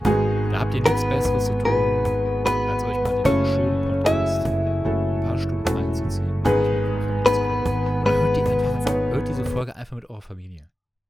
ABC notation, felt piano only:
X:1
M:4/4
L:1/8
Q:1/4=75
K:G#m
V:1 name="Felt piano"
[G,B,DFG]2 [G,B,DFG]2 [G,B,DFG]2 [G,B,DFB]2 | [=A,CEF=A]2 [A,CEFG]2 [A,CEFA]2 [A,CEFA]2 | [G,B,DGB]2 [G,B,DGB]2 [G,B,DGB]2 [G,B,DGc]2 |]
V:2 name="Felt piano" clef=bass
[G,,D,]3 z4 z | C,3 z4 z | [G,,D,]3 z4 z |]